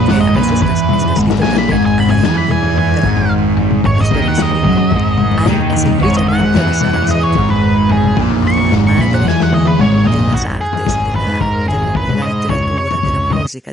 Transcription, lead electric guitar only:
0.09 F#5
0.21 D#5
0.36 B4
0.62 B4
1.42 G#5
1.58 B5
1.72 G#5
1.86 G#5
1.99 B5
2.11 G#5
2.25 G#5
2.38 B5
2.52 G#5
2.79 G#5
3.86 C#5
4.00 D#5
4.28 F#5
4.42 D#5
6.03 C#5
6.17 D#5
6.29 F#5
7.11 D#5
7.23 C#5
7.50 B4
7.92 G#4
8.47 C#6
8.87 C#6
9.01 B5
9.14 F#5
9.28 G#5
9.43 F#5
9.54 D#5
9.67 B4
9.81 C#5
10.07 D#5
10.34 F#4
10.61 G#4
11.16 B4
11.41 A#4
11.68 G#4
11.97 B4
12.22 D#5
12.50 C#5
12.78 C#5
13.33 D#5

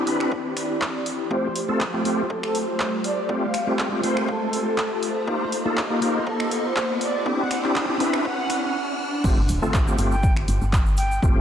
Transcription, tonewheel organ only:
0.06 C4 D4 E4 B4
1.30 A3 C4 F4 G4
1.68 A3 C4 F4 A4
1.93 A3 C4 F4 G4
2.05 A3 C4 F4 G4
3.29 A3 C4 F4 G4
3.67 A3 C4 F4 G4
3.92 A3 C4 F4 G4
4.03 A3 C4 F4 C5
5.27 A#3 D#4 F4 G4
5.65 A#3 D#4 F4 A4
5.90 A#3 D#4 F4 G4
6.02 A#3 D#4 F4 G4
7.25 C4 D4 E4 G4
7.64 C4 D4 E4 G4
7.88 C4 D4 E4 G4
8.00 C4 D4 E4 B4
9.24 A3 C4 F4 G4
9.62 A3 C4 F4 A4
9.87 A3 C4 F4 G4
9.98 A3 C4 F4 G4
11.22 A3 C4 F4 G4

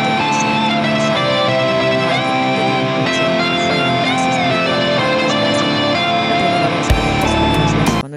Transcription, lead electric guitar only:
Already playing: G5
0.20 A5
0.69 F5
0.84 E5
1.16 D5
1.49 E5
1.81 E5
2.12 G5
3.07 E5
3.40 F5
3.71 F5
4.05 G5
4.51 E5
4.66 D5
4.99 C5
5.30 D5
5.62 D5
5.95 F5
6.91 G5
7.25 A5
7.54 A5
7.88 C6

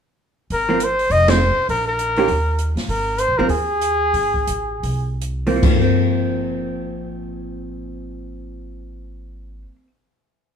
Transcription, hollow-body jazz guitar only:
0.69 F3 A#3 C4
1.28 D#3 A3 C4
2.18 D#3 A#3 C#4 G4
3.39 F3 A#3 C4
5.47 F3 A#3 C4
5.56 F3
5.70 A#3
5.81 C4

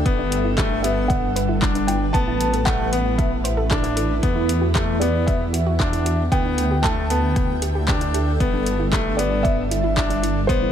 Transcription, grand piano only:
0.06 B3
0.58 A3
0.84 B3
1.62 D4
2.14 B3
2.66 A3
2.93 B3
3.71 D4
4.23 B3
4.75 A3
5.01 B3
5.80 D4
6.32 B3
6.84 A3
7.10 B3
7.88 D4
8.40 B3
8.93 A3
9.19 B3
9.97 D4
10.49 B3

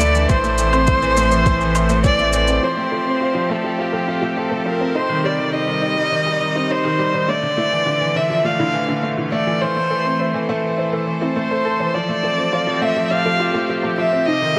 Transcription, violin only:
Already playing: D5
0.30 C5
2.05 D5
2.35 D5
2.64 C5
3.51 A4
3.80 G4
4.39 A4
4.67 A#4
4.96 C5
5.25 D5
5.54 D#5
6.71 C5
7.29 D5
8.16 E5
8.45 F5
9.32 D5
9.61 C5
11.35 C5
11.94 D5
12.82 E5
13.11 F5
13.98 E5
14.26 D#5

